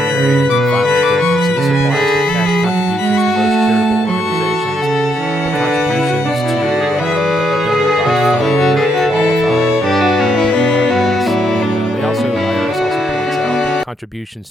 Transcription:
Already playing: D3 B4 B5
0.14 C#3
0.50 B2 D6
0.68 C#6
0.85 D3 B5
1.03 D6
1.20 F3 C#6
1.38 B5
1.56 C#3 A5
1.74 G#5
1.92 D3 G#4 B5
2.28 F3 A4
2.46 G#4
2.64 F#3 F#4 A5
2.99 G#3 B5
3.17 C#6
3.35 A3 A5
4.08 F#3 F#4 A4 C#6
4.27 E3
4.63 D3
4.81 C#3 A4 F#5
5.17 E3 C#4
5.53 D3 D4 B4
5.89 C#3 E4
6.08 F#4
6.26 B2 D4 D5
6.44 E4
6.62 D3 F#4
6.80 G#4
6.98 E3 G#4 B4 E5
7.16 D5
7.52 C#5
7.69 D3 G#4 B4
8.05 B2 F#4 D5
8.40 C#3 E4 A4 C#5
8.59 F#4
8.76 D3 G#4 B4
8.94 F#4
9.12 E3 E4 A4
9.48 B2 C#5
9.83 G2 D4 G4 B4
10.01 F#4
10.19 A2 C#4
10.37 E4
10.54 B2 B3 D4
10.90 G2 F#4
11.26 A2 F#3 E4 D5
11.62 D4
11.98 A2 A3 C#4 C#5
12.17 B3
12.35 G2 C#4 E4
12.53 D4
12.72 D3 F#4 D5
12.90 E4
13.09 D4
13.27 C#4
13.45 B3
13.63 C#4

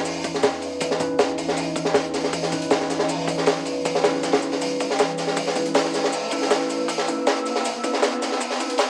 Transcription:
Already playing: E3 C#4 D#4 E4 B4 C#5 D#5, riser
0.05 open hi-hat, shaker
0.24 kick, open hi-hat, shaker
0.34 snare
0.43 snare, open hi-hat, shaker
0.53 snare
0.62 open hi-hat, shaker
0.81 kick, open hi-hat, shaker
0.91 snare
1.00 C#4 D#4 E4 B4, kick, open hi-hat, shaker
1.19 snare, open hi-hat, shaker
1.29 closed hi-hat
1.38 open hi-hat, shaker
1.49 snare
1.57 open hi-hat, shaker
1.76 kick, open hi-hat, shaker
1.85 snare
1.94 snare, open hi-hat, shaker
2.04 closed hi-hat
2.14 snare, open hi-hat, shaker
2.24 snare
2.33 kick, open hi-hat, shaker
2.43 snare
2.52 C#4 D#4 E4 B4, kick, open hi-hat, shaker
2.62 closed hi-hat
2.70 snare, open hi-hat, shaker
2.81 snare
2.90 snare, open hi-hat, shaker
2.99 snare
3.08 open hi-hat, shaker
3.28 kick, open hi-hat, shaker
3.38 snare
3.46 snare, open hi-hat, shaker
3.57 snare
3.65 open hi-hat, shaker
3.85 kick, open hi-hat, shaker
3.95 snare
4.04 C#4 D#4 E4 B4, snare, open hi-hat, shaker
4.13 snare
4.23 snare, open hi-hat, shaker
4.32 snare, open hi-hat
4.42 shaker
4.52 snare, open hi-hat
4.61 open hi-hat, shaker
4.80 kick, open hi-hat, shaker
4.90 snare
4.99 snare, open hi-hat, shaker
5.09 closed hi-hat
5.18 snare, open hi-hat, shaker
5.27 snare
5.37 E6, kick, open hi-hat, shaker
5.47 snare
5.56 C#4 D#4 E4 B4, kick, open hi-hat, shaker
5.66 closed hi-hat
5.75 snare, open hi-hat, shaker
5.85 snare
5.94 snare, open hi-hat, shaker
6.04 snare
6.13 open hi-hat, shaker
6.31 C#4 D#4 E4 B4, kick, open hi-hat, shaker
6.42 snare
6.51 snare, open hi-hat, shaker
6.61 snare
6.70 open hi-hat, shaker
6.88 kick, open hi-hat, shaker
6.98 snare
7.08 C#4 D#4 E4 B4, kick, open hi-hat, shaker
7.27 snare, open hi-hat, shaker
7.37 closed hi-hat
7.46 open hi-hat, shaker
7.56 snare
7.65 open hi-hat, shaker
7.84 C#4 D#4 E4 B4, kick, open hi-hat, shaker
7.93 snare
8.02 snare, open hi-hat, shaker
8.12 closed hi-hat
8.22 snare, open hi-hat, shaker
8.32 snare
8.41 kick, open hi-hat, shaker
8.51 snare
8.60 C#4 D#4 E4 B4, kick, open hi-hat, shaker
8.70 closed hi-hat
8.78 snare, open hi-hat, shaker

